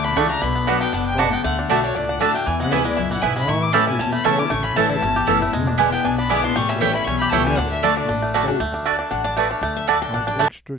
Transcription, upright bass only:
0.00 0.12 D2 medium
0.16 0.37 C#2 medium
0.42 0.82 B1 medium
0.93 1.34 F#1 medium
1.44 1.64 D2 loud
1.69 1.91 B1 medium
1.95 2.17 C#2 medium
2.20 2.42 D2 medium
2.47 2.67 E2 loud
2.72 2.94 D2 medium
2.98 3.19 C#2 medium
3.23 3.45 B1 medium
3.48 3.89 A1 loud
3.99 4.40 E1 medium
4.50 4.71 A1 loud
4.76 4.98 A1 medium
5.02 5.24 G1 medium
5.28 5.49 F#1 medium
5.53 5.94 E1 medium
6.04 6.45 B1 medium
6.56 6.76 A1 loud
6.81 7.03 A1 medium
7.06 7.28 B1 medium
7.32 7.54 C#2 medium
7.57 7.98 D2 loud
8.08 8.49 A1 medium
8.60 9.00 D2 loud
9.11 9.52 A1 medium
9.61 10.02 D2 loud
10.13 10.48 A1 medium

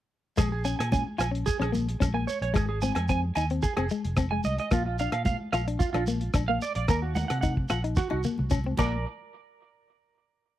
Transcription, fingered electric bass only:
0.39 0.74 A#1 medium
0.80 1.03 A#2 medium
1.19 1.42 A#1 medium
1.60 1.95 A#1 medium
2.02 2.24 A#1 medium
2.41 2.53 A#1 medium
2.55 2.90 G#1 medium
2.96 3.30 F2 medium
3.36 3.59 D#2 medium
3.77 3.88 F1 medium
4.05 4.39 F1 medium
4.46 4.57 C2 medium
4.72 5.06 A#1 loud
5.12 5.35 A#2 medium
5.53 5.76 A#1 medium
5.94 6.28 A#1 medium
6.34 6.57 A#1 medium
6.76 6.87 A#1 medium
6.89 7.24 D#2 medium
7.30 7.65 C3 medium
7.71 7.94 A#1 medium
8.12 8.23 C2 medium
8.39 8.74 C2 medium
8.79 9.04 A#1 medium

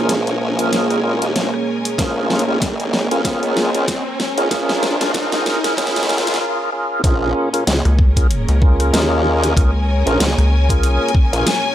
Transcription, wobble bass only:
0.00 0.39 A#1 loud
0.41 0.88 A#1 medium
0.91 1.19 G#1 loud
1.22 1.34 D#2 loud
1.35 1.51 A#1 loud
1.98 2.45 A#1 loud
2.48 3.08 G#1 loud
3.11 3.40 F2 medium
3.42 4.03 C#2 loud
4.38 4.49 C#2 loud
4.51 5.44 A#1 loud
5.77 6.39 C#2 loud
7.04 7.33 A#1 loud
7.67 7.82 C#2 loud
8.93 9.54 D#2 loud
10.07 10.18 A#1 loud
10.20 10.35 C#2 loud
11.33 11.44 A#1 loud

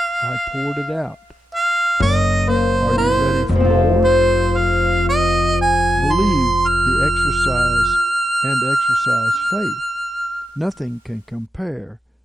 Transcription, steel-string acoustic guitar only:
2.00 3.43 F#2 medium
2.47 3.49 A#3 medium
2.97 3.42 E4 medium
3.49 7.92 F2 medium
3.55 7.98 F3 medium
3.60 8.03 C4 medium
3.65 8.07 F4 medium
3.70 8.13 A4 medium

